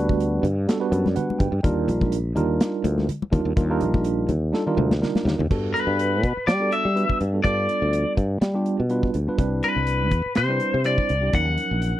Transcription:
Already playing: D2 G3 B3 D4 F#4 B4
0.09 kick, high conga
0.20 closed hi-hat
0.43 G2, closed hi-hat, low conga
0.67 G3 B3 D4 F#4 A4, snare, closed hi-hat
0.80 G3 B3 D4 F#4 B4
0.92 F#2 D5, closed hi-hat
1.06 snare, high conga
1.15 G3 B3 D4 F#4 B4 F#5, closed hi-hat, low conga
1.30 high conga
1.39 G2 G5, kick, closed hi-hat, low conga
1.52 G2
1.63 D#2 G3 D4 D#4 F4 A#4, kick, closed hi-hat, low conga
1.88 A#1, closed hi-hat
2.01 kick, high conga
2.12 closed hi-hat
2.35 D#2 G3 D4 D#4 F4 A#4, closed hi-hat, low conga
2.61 snare, closed hi-hat
2.84 D2, closed hi-hat, high conga
2.98 snare, high conga
3.09 closed hi-hat, low conga
3.22 high conga
3.31 D#2 G3 D4 D#4 F4 A#4, kick, closed hi-hat, low conga
3.45 D#2
3.56 D#2 G3 D4 D#4 F4 A#4, kick, closed hi-hat, low conga
3.69 G3 D4 D#4 F4 A#4
3.81 A#1, closed hi-hat
3.94 kick, high conga
4.04 closed hi-hat
4.29 D#2, closed hi-hat, high conga, low conga
4.52 G3 D4 D#4 F4 A4, snare
4.66 G3 D4 D#4 F4 A#4, high tom
4.77 D2, mid tom, high conga
4.91 snare, high conga
5.01 G3 D4 D#4 F4 A#4, snare, low conga
5.15 snare, high conga
5.25 D#2, snare, low conga
5.39 D#2, floor tom, low conga
5.50 G2 G3 B3 D4 F#4 A4, kick, crash
5.74 B4, closed hi-hat
5.87 G2
5.99 closed hi-hat
6.23 B2, kick, closed hi-hat
6.37 muted fretless electric bass stroke
6.47 G3 D5, snare, closed hi-hat
6.60 G3 B3 D4 F#4 A4
6.72 E5, closed hi-hat
6.85 G3
6.94 G3 B3 D4 F#4 B4, closed hi-hat
7.09 muted fretless electric bass stroke, kick
7.21 G2, closed hi-hat
7.33 G3 B3 D4 F#4 A4
7.43 G2 G3 B3 D4 F4 A4 D5, kick, closed hi-hat
7.69 closed hi-hat
7.82 D2
7.93 closed hi-hat
8.17 G2, kick, closed hi-hat
8.41 G3, snare, closed hi-hat
8.54 G3 B3 D4 F4 G4
8.66 closed hi-hat
8.80 B2
8.90 G3 B3 D4 F4 B4, closed hi-hat
9.03 kick
9.14 D2, closed hi-hat
9.27 G3 B3 D4 F4 B4, muted fretless electric bass stroke
9.37 C2 G3 C4 D4 E4 B4, kick, closed hi-hat
9.63 B4, closed hi-hat
9.76 C2
9.87 closed hi-hat
10.11 E2, kick, closed hi-hat
10.26 muted fretless electric bass stroke
10.35 C3 C5, snare, closed hi-hat
10.48 G3 C4 D4 E4 B4
10.60 closed hi-hat
10.74 C3
10.84 G3 C4 D4 E4 C5 D5, closed hi-hat
10.98 muted fretless electric bass stroke, kick
11.09 C2, closed hi-hat
11.21 G3 C4 D4 E4 G4
11.32 D#2 F3 F#3 C#4 D#4 A#4 F#5, kick, closed hi-hat
11.58 closed hi-hat
11.71 A#1
11.82 closed hi-hat

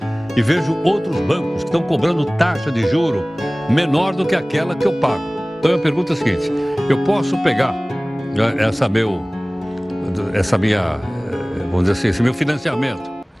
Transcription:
0.01 A2 C#4
0.29 C#5
0.57 E3 A4
0.88 C#4
1.13 D3 F#3 A3 B4
1.17 D4
1.44 D4
1.71 F#3
1.99 A4
2.27 A2
2.55 C#5
2.83 E3 B4
3.13 C#4
3.38 D3 A3 D4 C#5
3.42 F#4
3.69 F#4
3.97 A3
4.24 B4
4.52 C#3 A3
4.80 B4
5.08 E3 A4
5.37 A3
5.63 D3 B4
5.94 D4
6.21 E3 A4
6.49 D3
6.77 C#3 F#3 C#4 G#4
7.06 C#4
7.33 F#3 F#4
7.61 F4
7.90 C#3 F3 C#4
8.19 C#4
8.48 D3
8.77 F3
9.05 F#2 A4
9.33 F#3
9.61 A3
9.90 C#4
10.19 A3
10.47 G#4
10.75 A2
11.02 B2
11.32 C#3 G#4
11.60 F3
11.89 C#4
12.17 F4
12.45 C#4
12.73 A4
13.00 F4

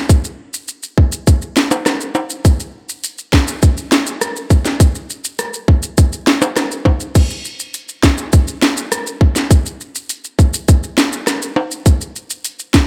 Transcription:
0.09 kick, maracas
0.25 maracas
0.54 maracas
0.68 maracas
0.83 maracas
0.98 kick
1.12 maracas
1.27 kick, maracas
1.42 maracas
1.56 snare, maracas
1.71 high timbale, maracas
1.86 cross-stick, snare, high timbale, maracas
2.01 maracas
2.15 high timbale, maracas
2.30 maracas
2.45 kick, closed hi-hat, maracas
2.60 maracas
2.89 maracas
3.04 closed hi-hat, maracas
3.18 maracas
3.33 kick, snare
3.48 maracas
3.62 kick, closed hi-hat, maracas
3.77 maracas
3.92 snare, maracas
4.07 maracas
4.21 cross-stick, closed hi-hat, maracas
4.36 maracas
4.50 kick, maracas
4.65 snare, maracas
4.80 kick, closed hi-hat, maracas
4.95 maracas
5.10 maracas
5.24 maracas
5.39 cross-stick, closed hi-hat, maracas
5.54 maracas
5.68 kick
5.83 maracas
5.98 kick, closed hi-hat, maracas
6.13 maracas
6.27 snare
6.42 high timbale, maracas
6.56 cross-stick, snare, closed hi-hat, high timbale, maracas
6.71 maracas
6.85 kick, high timbale
7.00 maracas
7.15 kick, closed hi-hat, crash, maracas
7.30 maracas
7.45 maracas
7.59 maracas
7.74 closed hi-hat, maracas
7.89 maracas
8.03 kick, snare, maracas
8.18 maracas
8.33 kick, closed hi-hat, maracas
8.48 maracas
8.62 snare, maracas
8.77 maracas
8.92 cross-stick, closed hi-hat, maracas
9.07 maracas
9.21 kick
9.36 snare, maracas
9.51 kick, closed hi-hat, maracas
9.66 maracas
9.81 maracas
9.95 maracas
10.09 closed hi-hat, maracas
10.24 maracas
10.39 kick, maracas
10.54 maracas
10.68 kick, closed hi-hat, maracas
10.83 maracas
10.98 snare, maracas
11.13 maracas
11.27 cross-stick, snare, closed hi-hat, maracas
11.42 maracas
11.56 high timbale
11.71 maracas
11.86 kick, closed hi-hat, maracas
12.01 maracas
12.16 maracas
12.30 maracas
12.44 closed hi-hat, maracas
12.59 maracas
12.74 kick, snare, maracas

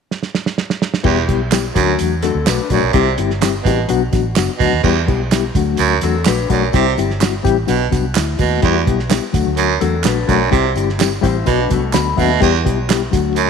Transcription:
0.11 snare
0.23 snare
0.35 snare
0.46 snare
0.58 snare
0.70 snare
0.82 snare
0.94 snare
1.04 E1 E2 G3 B3 E4 G4, kick, crash
1.27 B1 G3 B3 E4 G4, kick, closed hi-hat
1.51 G3 B3 E4 G4, snare, clap, closed hi-hat, tambourine
1.75 D2 F#2 F#3 A3 D4 F#4, kick, closed hi-hat, tambourine
1.99 E2, closed hi-hat, tambourine
2.22 F#3 A3 C4 D4 F#4 A4, snare, closed hi-hat, tambourine
2.35 D2
2.47 B1 F#3 A3 D4 F#4 B4, snare, clap, closed hi-hat, tambourine
2.70 A#1 F#2 F#3 A3 D4 F#4 D5, kick, closed hi-hat, tambourine
2.83 B1
2.93 C2 C3 G3 C4 E4 G4, kick, closed hi-hat
3.18 G1 G3 C4 E4 G4, closed hi-hat
3.30 snare
3.41 G3 C4 E4 G4, snare, clap, closed hi-hat, tambourine
3.64 A1 B2 G3 C4 E4 G4, kick, closed hi-hat, tambourine
3.89 B1 F#3 B3 D4 F#4, closed hi-hat, tambourine
4.12 A1 F#3 B3 D4 F#4, kick, snare, closed hi-hat, tambourine
4.36 F#1 F#3 B3 D4 F#4, snare, clap, closed hi-hat, tambourine
4.59 D2 B2 F#3 B3 D4 F#4, kick, open hi-hat, tambourine
4.73 D#2
4.83 E2 G3 B3 E4 G4, kick, crash, tambourine
5.07 B1 G3 B3 E4 G4, kick, closed hi-hat, tambourine
5.31 G3 B3 E4 G4, snare, clap, closed hi-hat, tambourine
5.55 D2 F#3 A3 D4 F#4, kick, closed hi-hat, tambourine
5.77 D2 F#2, closed hi-hat, tambourine
6.01 E2 F#3 A3 C4 D4 F#4 A4, snare, closed hi-hat, tambourine
6.25 A#1 F#3 A3 D4 F#4 B4, snare, clap, closed hi-hat, tambourine
6.49 B1 F#2 F#3 A3 D4 F#4 D5, kick, closed hi-hat, tambourine
6.73 C2 C3 G3 C4 E4 G4, kick, closed hi-hat, tambourine
6.97 G1 G3 C4 E4 G4, closed hi-hat, tambourine
7.10 snare
7.20 G3 C4 E4 F#4, snare, clap, closed hi-hat, tambourine
7.43 A1 G3 C4 E4 G4, kick, closed hi-hat, tambourine
7.67 B1 B2 F#3 B3 D4 F#4, closed hi-hat, tambourine
7.91 C2 F#3 B3 D4 F#4, kick, snare, closed hi-hat, tambourine
8.15 D2 E4, snare, clap, closed hi-hat, tambourine
8.39 D#2 B2 A3 F#4, kick, closed hi-hat, tambourine
8.61 E2 G3 B3 E4 G4, kick, closed hi-hat
8.86 B1 G3 B3 E4 G4, kick, closed hi-hat
8.99 snare
9.09 G3 B3 E4 G4, snare, clap, closed hi-hat, tambourine
9.33 D2 F#3 A3 D4 F#4, kick, closed hi-hat, tambourine
9.46 D2
9.57 F#2, closed hi-hat, tambourine
9.80 E2 F#3 A3 C4 D4 F#4 A4, closed hi-hat, tambourine
10.03 A#1 F#3 A3 D4 F#4 B4, snare, clap, closed hi-hat, tambourine
10.28 B1 F#2 F#3 A3 D4 F#4 D5, kick, closed hi-hat, tambourine
10.51 C2 C3 G3 C4 E4 G4, kick, closed hi-hat
10.75 G1 G3 C4 E4 G4, closed hi-hat, tambourine
10.89 snare
10.98 G3 C4 E4 G4, snare, clap, closed hi-hat, tambourine
11.21 A1 G3 C4 E4 G4 C5, kick, closed hi-hat, tambourine
11.45 B1 B2 F#3 B3 D4 F#4 B4, kick, closed hi-hat, tambourine
11.69 C2 F#3 A3 B3 D4 F#4, kick, closed hi-hat, tambourine
11.93 D2 F#3 B3 D4 F#4 B5, snare, clap, closed hi-hat, tambourine
12.16 D#2 B2 F#3 B3 D4 F#4 E5, kick, open hi-hat, tambourine
12.40 E2 G3 B3 E4 G4, kick, closed hi-hat
12.64 B1 G3 B3 E4 G4, kick, closed hi-hat
12.88 G3 B3 E4 G4, snare, clap, closed hi-hat, tambourine
13.11 D2 F#3 A3 D4 F#4, kick, closed hi-hat, tambourine
13.36 F#2, closed hi-hat, tambourine

